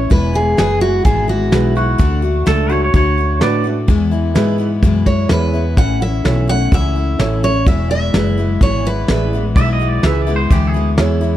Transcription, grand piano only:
0.57 E4 G#4 B4
1.52 E4 G#4 B4
2.46 D4 F#4 A4
3.40 D4 F#4 B4
4.34 E4 G#4 B4
5.29 E4 G#4 C#5
6.24 E4 A4 C#5
7.18 E4 A4 C#5
8.13 E4 G#4 B4
9.08 E4 G#4 D5
10.03 E4 G#4 B4
10.98 E4 G#4 C#5

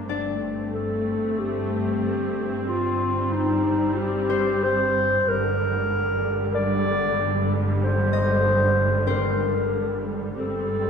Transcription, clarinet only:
0.74 A4
1.39 G4
2.68 F4
3.33 D#4
3.98 G4
4.63 C5
5.28 A#4
6.55 D5
7.84 C5
9.09 A#4
10.38 A4

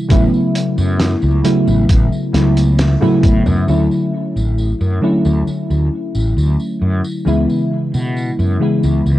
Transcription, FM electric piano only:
0.09 C#3 F#3 A3 B3 E4
1.44 C#3 F#3 A3 B3 E4
2.33 C#3 F#3 A3 B3 E4
3.01 C#3 F#3 A3 B3 E4
3.67 D3 F#3 A3 C#4 E4
5.01 D3 F#3 A3 C#4 E4
7.25 C#3 E3 G#3 B3 E4
8.59 C#3 E3 G#3 B3 E4

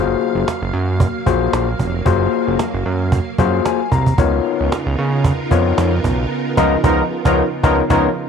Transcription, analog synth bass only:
Already playing: F#1
0.35 F#1
0.62 F#1
0.73 F#2
1.26 A#1
1.53 A#1
1.80 F1
2.06 F#1
2.47 F#1
2.74 F#1
2.86 F#2
3.38 F#2
3.92 C2
4.18 C#2
4.60 C#2
4.86 C#2
4.98 C#3
5.51 F2
5.78 F2
6.04 B1
6.57 C#2
6.84 C#2
7.25 C#2
7.63 C#2
7.90 C#2

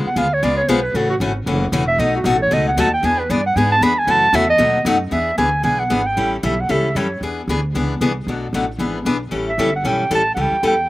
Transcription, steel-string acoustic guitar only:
0.16 C#3 G#3 B3 F4 G#4
0.43 C#3 G#3 B3 F4 G#4
0.69 C#3 G#3 B3 F4 G#4
0.95 C#3 E3 A3 C#4 F#4
1.21 C#3 E3 A3 C#4 F#4
1.47 C#3 E3 A3 C#4 F#4
1.72 C#3 E3 A3 C#4 F#4
1.99 B2 F#3 A3 D#4 F#4
2.25 B2 F#3 A3 D#4 F#4
2.51 B2 F#3 A3 D#4 F#4
2.77 B2 F#3 A3 D#4 F#4
3.03 E3 B3 D4 G#4
3.30 E3 B3 D4 G#4
3.57 E3 B3 D4 G#4
3.82 E3 B3 D4 G#4
4.07 C#3 E3 A3 C#4 F#4
4.33 C#3 E3 A3 C#4 F#4
4.58 B2 F#3 A3 D#4 F#4
4.86 B2 F#3 A3 D#4 F#4
5.11 E3 B3 D4 G#4
5.38 E3 B3 D4 G#4
5.63 E3 B3 D4 G#4
5.90 E3 B3 D4 G#4
6.17 E3 G3 C#4 E4 A4
6.43 E3 G3 C#4 E4 A4
6.69 E3 G3 C#4 E4 A4
6.96 E3 G3 C#4 E4 A4
7.23 E3 B3 D4 G#4
7.49 E3 B3 D4 G#4
7.75 E3 B3 D4 G#4
8.01 E3 B3 D4 G#4
8.28 B2 F#3 A3 D4 F#4
8.54 B2 F#3 A3 D4 F#4
8.79 E3 B3 D4 G#4
9.06 E3 B3 D4 G#4
9.31 E3 G3 C#4 E4 A4
9.59 E3 G3 C#4 E4 A4
9.85 E3 G3 C#4 E4 A4
10.11 E3 G3 C#4 E4 A4
10.37 E3 G3 C#4 E4 A4
10.63 E3 G3 C#4 E4 A4

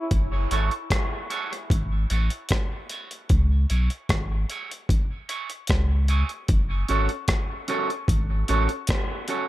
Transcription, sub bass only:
0.12 F#1
0.51 G#1
1.70 G#1
2.11 A1
3.30 C#2
3.71 B1
4.10 G#1
5.70 C#2
6.49 F#1
6.90 G#1
8.09 G#1
8.50 A1

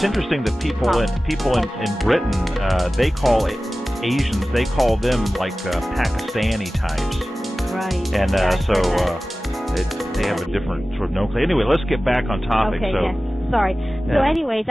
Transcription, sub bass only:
0.14 A#1
0.47 C#2
0.93 E1
1.54 E1
2.00 A1
2.24 A1
2.33 E1
2.79 A1
3.02 F#1
3.40 F#1
3.87 A#1
4.19 C#2
4.65 E1
5.26 E1
5.73 A1
5.96 A1
6.05 A1
6.42 E1
6.75 F#1
7.12 F#1
7.58 A#1
7.91 C#2
8.37 E1
8.98 E1
9.44 A1
9.68 A1
9.77 A1
10.14 E1
10.47 F#1
12.09 E1
13.02 A1
14.19 F#1

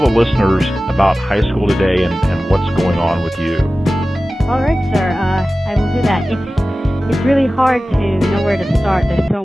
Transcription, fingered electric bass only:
0.06 B1
0.33 B1
0.88 B1
1.42 B1
2.23 F#1
2.50 F#1
3.59 F#1
4.40 F#1
4.68 F#1
5.22 F#1
5.76 F#1
6.58 F#2
6.85 F#1
7.94 F#1
8.76 C#2
9.03 C#2

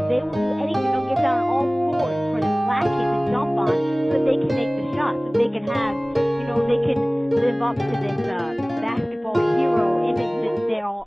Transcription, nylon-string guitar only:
Already playing: G#2 D#3
0.35 G#3
0.76 C4
1.18 D#4
1.60 C4
2.03 D#3
2.44 G#3
2.85 C#3
3.27 G#3
3.68 C#4
4.11 F4
4.52 C#4
4.93 F4
5.34 G#3
5.74 C#4
6.15 C#3
6.56 A#3
6.96 C#4
7.36 A#3
7.76 C#3
8.18 A#3
8.58 C#4
8.97 A#3
9.36 D#3
9.76 A#3
10.16 D#3
10.57 A#3

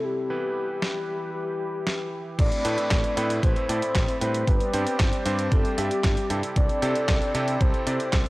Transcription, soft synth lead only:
0.04 G4
0.82 G4
1.34 G4
2.39 D5
3.43 C5
4.22 C5
4.48 B4
5.00 C5
5.52 A4
5.79 G4
6.56 D5
7.61 C5

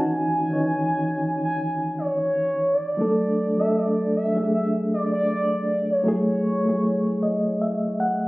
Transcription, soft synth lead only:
Already playing: G#5
1.45 G#5
1.98 C#5
2.73 D5
3.59 E5
3.78 D5
4.16 E5
4.54 E5
4.93 D5
5.14 D5
5.91 C#5

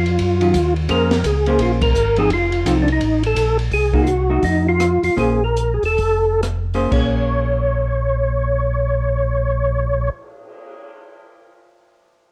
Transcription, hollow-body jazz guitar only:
0.41 D#3 F#3 C#4 F4
0.89 A#3 C#4 G#4 C5
1.47 A#3 C#4 G#4 C5
2.18 F3 C4 D#4 A4
2.66 F3 C4 D#4 A4
3.93 A#3 D#4 F#4
4.29 A3 D#4 F#4
5.17 A#3 C#4 G#4 C5
6.74 A#3 C#4 G#4 C5
6.91 A#3 C#4 G#4

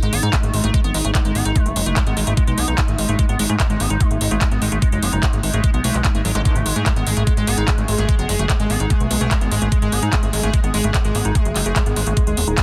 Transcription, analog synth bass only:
0.03 G#1
0.13 G#1
0.23 G#2
0.43 G#1
0.54 G#1
0.64 G#1
0.84 G#1
0.94 G#1
1.05 G#1
1.25 G#1
1.35 G#1
1.45 G#1
1.66 F#1
1.76 F#1
1.86 F#1
2.07 G#1
2.17 G#1
2.27 G#1
2.47 B1
2.58 B1
2.68 B1
2.88 G#1
2.98 G#1
3.09 G#1
3.29 G#1
3.39 G#1
3.50 G#2
3.70 G#1
3.80 G#1
3.90 G#1
4.11 G#1
4.21 G#1
4.31 G#1
4.52 G#1
4.62 G#1
4.72 G#1
4.92 F#1
5.03 F#1
5.13 F#1
5.33 G#1
5.43 G#1
5.54 G#1
5.74 B1
5.84 B1
5.94 B1
6.15 G#1
6.25 G#1
6.35 G#1
6.56 G#1
6.66 G#1
6.76 G#2
6.96 G#1
7.07 G#1
7.17 G#1
7.37 G#1
7.47 G#1
7.58 G#1
7.78 G#1
7.88 G#1
7.98 G#1
8.19 F#1
8.29 F#1
8.39 F#1
8.60 G#1
8.70 G#1
8.80 G#1
9.01 B1
9.11 B1
9.21 B1
9.41 G#1
9.52 G#1
9.62 G#1
9.82 G#1
9.92 G#1
10.03 G#2
10.23 G#1
10.33 G#1
10.43 G#1
10.64 G#1
10.74 G#1
10.84 G#1
11.05 G#1
11.15 G#1
11.25 G#1
11.45 F#1
11.56 F#1
11.66 F#1
11.86 G#1
11.96 G#1
12.07 G#1
12.27 D#1
12.37 D#1
12.47 D#1

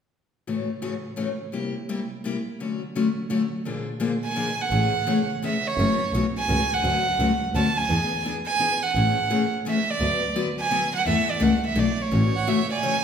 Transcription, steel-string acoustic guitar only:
0.47 A2 C#3 E3 A3 C#4 F#4
0.82 A2 C#3 E3 A3 C#4 F#4
1.16 A2 C#3 E3 A3 C#4 F#4
1.52 C3 G3 A#3 E4 G4
1.89 C3 G3 A#3 E4 G4
2.24 C3 G3 A#3 E4 G4
2.60 D3 F#3 A3 C#4 F#4
2.95 D3 F#3 A3 C#4 F#4
3.30 D3 F#3 A3 C#4 F#4
3.65 A#2 D3 F3 A#3 D4 G#4
4.00 A#2 D3 F3 A#3 D4 G#4
4.35 A#2 D3 F3 A#3 D4 G#4
4.71 C#3 E3 A3 C#4 G#4
5.07 C#3 E3 A3 C#4 G#4
5.42 C#3 E3 A3 C#4 G#4
5.79 C#3 E3 A3 C#4 F#4
6.14 C#3 E3 A3 C#4 F#4
6.48 C#3 E3 A3 C#4 F#4
6.84 D3 F#3 A3 C#4 F#4
7.20 D3 F#3 A3 C#4 F#4
7.55 D3 F#3 A3 C#4 F#4
7.90 E3 B3 D4 G#4
8.24 E3 B3 D4 G#4
8.59 E3 B3 D4 G#4
8.95 C#3 E3 A3 C#4 G#4
9.30 C#3 E3 A3 C#4 G#4
9.65 C#3 E3 A3 C#4 G#4
10.00 D3 F#3 B3 F#4 B4
10.36 D3 F#3 B3 F#4 B4
10.71 D3 F#3 B3 F#4 B4
11.07 E3 A3 D4 E4 A4
11.40 E3 A3 D4 E4 A4
11.75 E3 A3 D4 E4 A4
12.11 C#3 E3 A3 C#4 F#4
12.47 C#3 E3 A3 C#4 F#4
12.83 C#3 E3 A3 C#4 F#4

